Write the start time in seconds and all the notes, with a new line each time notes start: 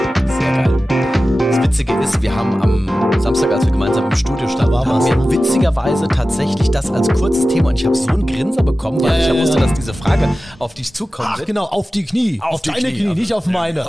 Already playing: D5
0.04 muted slap bass stroke, closed hi-hat, tambourine
0.16 C2, kick, clap, tambourine
0.28 C4 F4 G4 A#4 C5
0.40 C3, open hi-hat, tambourine
0.53 closed hi-hat, tambourine
0.65 G2 C4 F4 G4 A#4, kick, tambourine
0.78 closed hi-hat, tambourine
0.89 C3 C4 F4 G4 A#4, open hi-hat, tambourine
1.03 muted slap bass stroke, closed hi-hat, tambourine
1.14 C2 C4 F4 G4 A#4, kick, clap
1.28 closed hi-hat
1.38 A#2 C4 F4 G4 C5, open hi-hat, tambourine
1.52 C4 F4 G4 A#4, closed hi-hat, tambourine
1.64 kick
1.78 closed hi-hat, tambourine
1.88 G2 A#3 F4 G4 A4, open hi-hat, tambourine
2.02 closed hi-hat, tambourine
2.14 kick, clap
2.26 G2 A#3 F4 G4 A#4, tambourine
2.38 open hi-hat, tambourine
2.52 closed hi-hat, tambourine
2.63 A#3 F4 G4 A4, kick
2.76 closed hi-hat, tambourine
2.87 G2 A#3 F4 C5, open hi-hat, tambourine
3.01 A#3 F4 G4 A4, closed hi-hat
3.13 kick, clap
3.26 C4 F4 G4 A#4, closed hi-hat
3.37 C4 F4 A#4, open hi-hat, tambourine
3.51 closed hi-hat
3.62 kick
3.76 closed hi-hat
3.86 C4 F4 G4 A#4, open hi-hat, tambourine
4.01 closed hi-hat
4.12 kick, clap
4.25 C4 F4 G4 A#4 C5
4.37 open hi-hat, tambourine
4.50 closed hi-hat
4.62 C4 F4 G4 A#4, kick
4.75 closed hi-hat
4.86 C4 F4 A4 G5, open hi-hat
5.00 C4 F4 G4 A#4, closed hi-hat, tambourine
5.11 F5, kick, clap
5.25 A#3 C4 F4 G4, closed hi-hat
5.36 D5, open hi-hat
5.49 C4 F4 A#4, closed hi-hat
5.61 kick
5.75 closed hi-hat
5.85 G2 A#3 F4 G4 A4, open hi-hat
5.99 closed hi-hat
6.11 kick, clap
6.23 G2 A#3 F4 G4 A4 A#4
6.36 open hi-hat
6.49 closed hi-hat, tambourine
6.60 A#3 F4 G4 A4, kick
6.74 closed hi-hat
6.84 G2 A#3 F4 C5, open hi-hat
6.98 A#3 F4 G4 A4, closed hi-hat
7.10 kick, clap
7.22 C4 F4 G4 A#4, closed hi-hat
7.34 C4 F4 A#4, open hi-hat
7.48 closed hi-hat
7.60 kick
7.73 closed hi-hat
7.84 C4 F4 G4 A#4, open hi-hat
7.97 closed hi-hat
8.09 kick, clap
8.22 C4 F4 G4 A#4 C5
8.34 open hi-hat
8.47 closed hi-hat
8.58 C4 F4 G4 A#4, kick
8.72 closed hi-hat
8.83 C4 F4 C5, open hi-hat
8.96 C4 F4 G4 A#4, closed hi-hat
9.08 kick, clap
9.21 C4 F4 G4 A#4, closed hi-hat
9.33 open hi-hat
9.46 C4 F4 A#4, closed hi-hat
9.56 G1 A#3 F4 G4 A4, kick, snare, impact
10.06 G1 A#3 F4 G4 A4, kick, crash